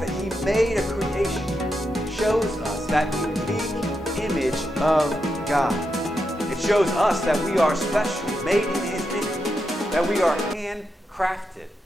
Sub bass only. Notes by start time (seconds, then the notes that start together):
0.08 B1
0.31 B1
0.54 B1
0.78 B1
1.01 B1
1.25 B1
1.60 B1
1.72 B1
1.95 G#1
2.18 G#1
2.42 G#1
2.65 G#1
2.89 G#1
3.12 G#1
3.47 G#2
3.59 G#1
3.82 C#2
4.06 C#2
4.29 C#2
4.53 C#2
4.76 C#2
5.00 C#2
5.23 C#2
5.47 C#2
5.70 E2
5.94 E2
6.17 E2
6.41 E2
6.64 E2
6.87 E2
7.23 E2
7.34 E2
7.58 B1
7.81 B1
8.04 B1
8.28 B1
8.51 B1
8.75 B1
9.10 B1
9.22 B1
9.45 G#1
9.69 G#1
9.92 G#1
10.15 G#1
10.39 G#1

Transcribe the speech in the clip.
that he made a creation, shows us that unique image of God. It shows us that we are special, made in his image, that we are handcrafted,